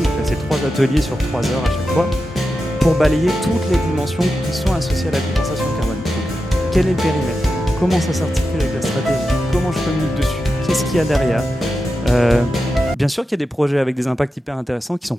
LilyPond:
<<
  \new Staff \with { instrumentName = "Upright piano" } { \time 4/4 \key a \phrygian \tempo 4 = 130 a'4 r2 r8 d''8 | c''2 c''4 a'4 | a'4 r2 r8 d''8 | c''2 c''4 a'4 |
a'4 r2 r8 e''8 | d''2 d''4 c''4 | e''4 r2 r8 e''16 f''16 | }
  \new Staff \with { instrumentName = "Steel-string acoustic guitar" } { \time 4/4 \key a \phrygian <d a d' f' a'>8 <a d' f' a'>4 <a d' f' a'>4 <a d' f' a'>8 <a d' f' a'>8 <a c' f' a'>8 | <f a c' f' a'>8 <a c' f' a'>4 <a c' f' a'>4 <a c' f' a'>8 <a c' f' a'>8 <a c' f' a'>8 | <f a c' f' a'>8 <a c' f' a'>4 <a c' f' a'>4 <a c' f' a'>8 <a c' f' a'>8 <a c' e' a'>8 | <a, e a c' e' a'>8 <a c' e' a'>4 <a c' e' a'>4 <a c' e' a'>8 <a c' e' a'>8 <a c' e' a'>8 |
<a, e a c' e' a'>8 <a c' e' a'>4 <a c' e' a'>4 <a c' e' a'>8 <a c' e' a'>8 <a c' e' a'>8 | <c e g c' e' c''>8 <g c' e' c''>4 <g c' e' c''>4 <g c' e' c''>8 <g c' e' c''>8 <g c' e' c''>8 | <c e g c' e' c''>8 <g c' e' c''>4 <g c' e' c''>4 <g c' e' c''>8 <g c' e' c''>8 <g c' e' c''>8 | }
  \new Staff \with { instrumentName = "Clean electric guitar" } { \time 4/4 \key a \phrygian <f a d'>8 f8 d'8 a8 f8 d'8 a8 f8 | f8 f8 c'8 a8 f8 c'8 a8 f8 | f8 f8 c'8 a8 f8 c'8 a8 e8 | e8 e8 c'8 a8 e8 c'8 a8 e8 |
e8 e8 c'8 g16 a16 e8 c'8 a8 e8 | g8 g8 e'8 c'8 g8 d'16 e'16 c'8 g8 | g8 g8 e'8 c'8 g8 e'8 c'8 g8 | }
  \new Staff \with { instrumentName = "Fingered electric bass" } { \clef bass \time 4/4 \key a \phrygian d,4. a,,8 a,,8 a,,8 d,8 f,8~ | f,4 c,8 a,,8 c,8 a,,8. r16 f,8 | f,4 c,8 d,8 c,8 f,8 f,8 a,,8~ | a,,4 e,8 a,,8 e,8 c,8 e,8 g,,8 |
a,,4 e,8 f,8 e,8 a,8 a,8 bes,,8 | c,4 g,,8 a,,8 g,,8 c,8 c,8 bes,,8 | c,4 g,,8 a,,8 g,,8 c,8 c,8 f,,8 | }
  \new DrumStaff \with { instrumentName = "Drums" } \drummode { \time 4/4 <hh bd>8 <hh bd>8 <hh sn>8 hh8 <hh bd>8 <hh bd>8 <hh sn>8 <hho bd>8 | hh8 <hh bd>8 <hh sn>8 hh8 <hh bd>8 <hh bd>8 <hh sn>8 hho8 | <hh bd>8 hh8 <hh sn>8 hh8 <hh bd>8 <hh bd>8 <hh sn>8 <hho bd>8 | hh8 <hh bd>8 <hh sn>8 hh8 <hh bd>8 <hh bd>8 <hh sn>8 hho8 |
<hh bd>8 <hh bd>8 <hh sn>8 hh8 <hh bd>8 <hh bd>8 <hh sn>8 hho8 | <hh bd>8 <hh bd>8 <hh sn>8 hh8 <hh bd>8 <hh bd>8 <hh sn>8 hho8 | <hh bd>8 hh8 <hh sn>8 hh8 <hh bd>8 <hh bd>8 <hh sn>8 <hho bd>8 | }
>>